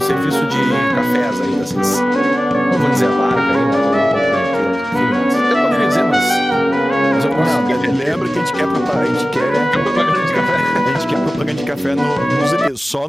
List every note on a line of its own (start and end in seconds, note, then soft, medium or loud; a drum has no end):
0.00 0.15 G3 medium
0.00 0.10 G4 medium
0.09 0.32 F#2 loud
0.09 0.30 F#4 medium
0.09 kick medium
0.13 0.31 F#3 medium
0.29 0.39 C#3 medium
0.29 0.37 A#3 medium
0.29 0.53 A#3 medium
0.29 0.53 A#4 medium
0.29 snare soft
0.50 0.72 C#2 medium
0.50 0.75 B3 medium
0.50 0.73 B4 medium
0.50 snare soft
0.61 snare soft
0.70 0.79 C#3 medium
0.70 0.78 A#3 medium
0.70 0.95 C#4 medium
0.70 0.95 C#5 loud
0.70 snare soft
0.90 1.14 B1 medium
0.90 1.52 B3 medium
0.90 1.53 B4 medium
0.90 kick medium
1.01 snare soft
1.10 1.20 D3 medium
1.10 1.18 B3 medium
1.10 snare soft
1.22 snare soft
1.31 1.54 F#2 medium
1.31 snare soft
1.42 snare soft
1.50 1.59 D3 medium
1.50 1.59 B3 medium
1.50 snare soft
1.62 snare soft
1.71 1.94 G2 loud
1.71 3.29 D3 medium
1.71 1.96 G3 medium
1.71 3.33 B3 medium
1.71 kick medium
1.76 1.96 G4 medium
1.90 2.17 B4 medium
1.90 snare soft
1.94 2.16 B3 medium
2.11 2.34 D2 medium
2.11 2.36 C#4 medium
2.11 snare soft
2.16 2.38 C#5 medium
2.22 snare soft
2.31 2.56 D4 medium
2.31 snare soft
2.37 2.56 D5 medium
2.51 2.74 G2 medium
2.51 2.75 C#4 medium
2.51 2.78 C#5 medium
2.51 kick medium
2.71 2.96 B3 medium
2.71 snare soft
2.76 2.99 B4 medium
2.91 3.13 G2 loud
2.91 3.32 G3 medium
2.91 snare soft
2.98 3.35 G4 loud
3.02 snare soft
3.10 snare soft
3.31 3.54 F#2 medium
3.31 4.73 C#3 medium
3.31 4.95 A#3 medium
3.31 3.55 A#3 medium
3.31 kick medium
3.35 3.56 A#4 loud
3.52 3.76 C#4 medium
3.52 3.76 C#5 medium
3.52 snare soft
3.71 3.95 C#2 medium
3.71 3.97 D4 medium
3.71 3.95 D5 loud
3.71 snare soft
3.82 snare soft
3.91 4.13 E5 loud
3.91 snare soft
3.96 4.14 E4 medium
4.11 4.35 F#2 loud
4.11 4.35 D5 loud
4.11 kick medium
4.16 4.38 D4 medium
4.22 snare soft
4.32 4.55 C#5 medium
4.32 snare soft
4.37 4.56 C#4 medium
4.43 snare soft
4.52 4.75 F#2 medium
4.52 4.96 A#3 medium
4.52 4.97 A#4 medium
4.52 snare soft
4.72 snare soft
4.83 snare soft
4.92 5.14 G2 loud
4.92 6.55 D3 medium
4.92 6.54 B3 medium
4.92 5.18 B3 medium
4.92 5.14 B4 loud
4.92 kick medium
5.12 5.36 C#4 medium
5.12 5.35 C#5 medium
5.12 snare soft
5.33 5.55 D2 medium
5.33 5.53 D4 medium
5.33 5.53 D5 loud
5.33 snare soft
5.43 snare soft
5.53 5.75 E4 medium
5.53 5.73 E5 loud
5.53 snare soft
5.72 5.94 G2 medium
5.72 5.96 D4 medium
5.72 5.94 D5 loud
5.72 kick medium
5.92 6.13 E4 medium
5.92 6.11 E5 medium
5.92 snare soft
6.12 6.34 G2 loud
6.12 6.35 F#4 medium
6.12 6.31 F#5 loud
6.12 snare soft
6.24 snare soft
6.30 6.54 G4 medium
6.30 6.52 G5 loud
6.30 snare soft
6.50 6.75 F#2 loud
6.50 7.34 C#3 medium
6.50 7.36 A#3 medium
6.50 6.74 A#3 medium
6.50 6.74 A#4 loud
6.50 kick medium
6.72 6.94 B3 medium
6.72 6.92 B4 medium
6.72 snare soft
6.91 7.15 C#2 medium
6.91 7.14 C#4 loud
6.91 7.14 C#5 loud
6.91 snare soft
7.03 snare soft
7.12 7.32 A#3 medium
7.12 7.30 A#4 medium
7.12 snare soft
7.31 7.55 B1 loud
7.31 7.97 D3 medium
7.31 7.89 B3 medium
7.31 7.98 B3 medium
7.31 7.88 B4 loud
7.31 kick medium
7.43 snare soft
7.52 snare soft
7.64 snare soft
7.73 7.95 F#2 medium
7.73 snare soft
7.84 snare soft
7.93 snare soft
8.04 snare soft
8.13 8.36 B1 medium
8.13 8.32 C#5 medium
8.13 kick medium
8.25 snare soft
8.33 8.41 D3 soft
8.33 8.42 B3 soft
8.33 8.56 B4 medium
8.33 snare soft
8.53 8.75 F#2 medium
8.53 8.80 G4 medium
8.53 snare soft
8.73 8.81 D3 medium
8.73 8.82 B3 medium
8.73 snare soft
8.78 8.98 F#4 medium
8.84 snare soft
8.93 9.15 B1 medium
8.93 9.35 A#4 medium
8.93 kick medium
9.04 snare soft
9.12 9.21 D3 medium
9.12 9.23 B3 medium
9.12 snare soft
9.33 9.56 D2 medium
9.33 9.42 B4 medium
9.33 snare soft
9.41 9.51 C#5 medium
9.50 9.77 B4 medium
9.50 snare soft
9.54 9.62 D3 medium
9.54 9.63 B3 medium
9.74 9.96 G1 loud
9.74 9.97 C#5 medium
9.74 kick medium
9.85 snare soft
9.93 10.03 G3 medium
9.93 10.03 B3 medium
9.93 10.17 D5 loud
9.93 snare soft
10.13 10.36 F1 medium
10.13 10.36 C#5 medium
10.13 snare soft
10.34 10.43 G3 medium
10.34 10.43 B3 medium
10.34 10.98 B4 loud
10.34 snare soft
10.45 snare soft
10.54 10.76 E1 medium
10.54 kick medium
10.64 snare soft
10.74 10.83 G3 medium
10.74 10.83 B3 medium
10.74 snare soft
10.85 snare soft
10.94 11.17 B1 medium
10.94 11.36 E4 medium
10.94 snare soft
11.07 snare soft
11.15 11.24 G3 medium
11.15 11.23 B3 soft
11.15 snare soft
11.26 snare soft
11.34 11.57 B1 medium
11.34 kick medium
11.47 snare soft
11.55 11.64 D3 medium
11.55 11.64 B3 medium
11.55 snare soft
11.76 11.98 F#2 medium
11.76 snare soft
11.96 12.04 D3 medium
11.96 12.05 B3 medium
11.96 12.20 B4 medium
11.96 snare soft
12.09 snare soft
12.16 12.38 B1 medium
12.16 12.43 C#5 medium
12.16 kick medium
12.29 snare soft
12.36 12.45 D3 medium
12.36 12.45 B3 medium
12.36 snare soft
12.41 12.63 D5 medium
12.56 12.68 A#1 medium
12.56 snare soft
12.62 12.68 E5 loud